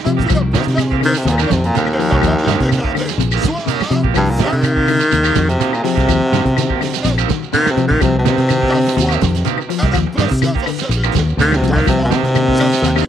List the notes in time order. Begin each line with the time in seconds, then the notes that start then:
0.04 C3 F3, muted clean electric guitar stroke, closed hi-hat, shekere
0.17 A#1 A#3 C4 G4, kick
0.29 C2 F3, kick, closed hi-hat, claves, shekere
0.42 muted clean electric guitar stroke
0.53 C3 D#3 A#3 C4 G4, snare, closed hi-hat, shekere
0.66 C3, muted clean electric guitar stroke, snare, closed hi-hat
0.77 C3, snare, closed hi-hat, claves, shekere
0.91 A#3 C4 G4, kick
1.01 D3, muted clean electric guitar stroke, open hi-hat, claves, shekere
1.05 D#3
1.14 C3, muted clean electric guitar stroke, closed hi-hat, shekere
1.25 D#2 A#2 C3, muted clean electric guitar stroke, closed hi-hat, shekere
1.38 D#3 A#3 C4 G4, claves, shekere
1.50 F2 C3 D#3, muted clean electric guitar stroke, kick, snare, closed hi-hat, shekere
1.64 A#2, closed hi-hat, shekere
1.74 D#2 C3 D#3 A#3 C4 G4, closed hi-hat, shekere
1.86 muted clean electric guitar stroke, claves, shekere
1.98 F3, muted clean electric guitar stroke, open hi-hat, shekere
2.10 C2 A#3 C4 G4, kick, closed hi-hat
2.21 D#2 F3, kick, closed hi-hat, claves, shekere
2.36 muted clean electric guitar stroke, snare
2.46 G2 D#3 A#3 C4 G4, snare, closed hi-hat, shekere
2.60 C3, muted clean electric guitar stroke, kick, snare, closed hi-hat
2.69 muted clean electric guitar stroke, snare, closed hi-hat, claves, shekere
2.84 A#3 C4 G4, kick
2.94 D3, muted clean electric guitar stroke, snare, open hi-hat, claves, shekere
3.08 muted clean electric guitar stroke, snare, closed hi-hat, shekere
3.18 A#1 C3, muted clean electric guitar stroke, closed hi-hat, shekere
3.31 D#3 A#3 C4 G4, claves, shekere
3.42 D#3, muted clean electric guitar stroke, kick, snare, closed hi-hat, shekere
3.57 snare, shekere
3.66 C3 D#3 A#3 C4 G4, closed hi-hat, shekere
3.80 muted fingered electric bass stroke, muted clean electric guitar stroke, snare, claves, shekere
3.90 C3 F3, muted clean electric guitar stroke, closed hi-hat, shekere
4.04 A#1 A#3 C4 G4, kick
4.14 C2 G2 F3, kick, closed hi-hat, claves, shekere
4.28 A#2, muted clean electric guitar stroke
4.38 C3 D#3 A#3 C4 G4, snare, closed hi-hat, shekere
4.52 C3 D#3, muted clean electric guitar stroke, closed hi-hat
4.62 muted clean electric guitar stroke, closed hi-hat, claves, shekere
4.76 A#3 C4 G4, kick
4.87 D3, muted clean electric guitar stroke, open hi-hat, claves, shekere
5.00 muted clean electric guitar stroke, closed hi-hat, shekere
5.11 D#2 C3, muted clean electric guitar stroke, closed hi-hat, shekere
5.23 D#3 A#3 C4 G4, claves, shekere
5.35 F2 D#3, muted clean electric guitar stroke, kick, snare, closed hi-hat, shekere
5.49 C3, closed hi-hat, shekere
5.60 D#3 A#3 C4 G4, muted clean electric guitar stroke, closed hi-hat, shekere
5.72 A#2, muted clean electric guitar stroke, claves, shekere
5.83 C3 F3, muted clean electric guitar stroke, snare, open hi-hat, shekere
5.95 C2 A#3 C4 G4, kick, snare, closed hi-hat
6.08 D#2 F3, kick, closed hi-hat, claves, shekere
6.21 muted clean electric guitar stroke
6.32 G2 D#3 A#3 C4 G4, snare, closed hi-hat, shekere
6.44 C3, muted clean electric guitar stroke, kick, closed hi-hat
6.57 D#3, snare, closed hi-hat, claves, shekere
6.69 A#3 C4 G4, kick
6.81 D3, muted clean electric guitar stroke, snare, open hi-hat, claves, shekere
6.94 muted clean electric guitar stroke, snare, closed hi-hat, shekere
7.04 A#1 C3, muted clean electric guitar stroke, snare, closed hi-hat, shekere
7.18 D#3 A#3 C4 G4, claves, shekere
7.28 D#3, muted clean electric guitar stroke, kick, snare, closed hi-hat, shekere
7.43 shekere
7.53 C3 D#3 A#3 C4 G4, closed hi-hat, shekere
7.65 muted fingered electric bass stroke, muted clean electric guitar stroke, snare, claves, shekere
7.71 C3
7.77 C3 F3, muted clean electric guitar stroke, closed hi-hat, shekere
7.88 A#1 D#3 A#3 C4 G4, kick
8.01 C2 C3 F3, kick, closed hi-hat, claves, shekere
8.14 muted clean electric guitar stroke
8.19 C3
8.25 C3 D#3 A#3 C4 G4, snare, closed hi-hat, shekere
8.37 C3, muted clean electric guitar stroke, snare, closed hi-hat
8.49 D#3, closed hi-hat, claves, shekere
8.62 A#3 C4 G4, kick
8.72 D3, muted clean electric guitar stroke, open hi-hat, claves, shekere
8.86 muted clean electric guitar stroke, snare, closed hi-hat, shekere
8.97 D#2 C3, muted clean electric guitar stroke, closed hi-hat, shekere
9.09 D#3 A#3 C4 G4, claves, shekere
9.21 F2 D#3, muted clean electric guitar stroke, kick, snare, closed hi-hat, shekere
9.35 snare, closed hi-hat, shekere
9.45 C3 D#3 A#3 C4 G4, closed hi-hat, shekere
9.58 muted clean electric guitar stroke, claves, shekere
9.69 F3, muted clean electric guitar stroke, open hi-hat, shekere
9.82 C2 A#3 C4 G4, kick, snare, closed hi-hat
9.94 D#2 F3, kick, snare, closed hi-hat, claves, shekere
10.07 muted clean electric guitar stroke
10.17 G2 D#3 A#3 C4 G4, snare, closed hi-hat, shekere
10.30 C3, muted clean electric guitar stroke, kick, closed hi-hat
10.42 D#3, closed hi-hat, claves, shekere
10.55 A#3 C4 G4, kick
10.65 D3, muted clean electric guitar stroke, open hi-hat, claves, shekere
10.79 muted clean electric guitar stroke, snare, closed hi-hat, shekere
10.89 A#1, muted clean electric guitar stroke, closed hi-hat, shekere
11.04 D#3 A#3 C4 G4, claves, shekere
11.14 D#2 D#3, muted clean electric guitar stroke, kick, snare, closed hi-hat, shekere
11.29 shekere
11.37 D2 C3 D#3 A#3 C4 G4, closed hi-hat, shekere
11.52 C3, muted clean electric guitar stroke, snare, claves, shekere
11.62 C2 F3, muted clean electric guitar stroke, closed hi-hat, shekere
11.72 D#3 G4, kick
11.77 A#3 C4, snare
11.86 C2 C3 F3, kick, closed hi-hat, claves, shekere
12.00 muted clean electric guitar stroke
12.05 C3
12.10 C3 D#3 A#3 C4 G4, snare, closed hi-hat, shekere
12.23 C3, muted clean electric guitar stroke, snare, closed hi-hat
12.33 D#3 A#3 D4 D#4 G4, closed hi-hat, claves, shekere
12.47 A#3 C4 G4, kick
12.59 D3, muted clean electric guitar stroke, open hi-hat, claves, shekere
12.72 muted clean electric guitar stroke, snare, closed hi-hat, shekere
12.82 D#2 C3, muted clean electric guitar stroke, closed hi-hat, shekere
12.95 D#3 A#3 C4 D4 D#4 G4, claves, shekere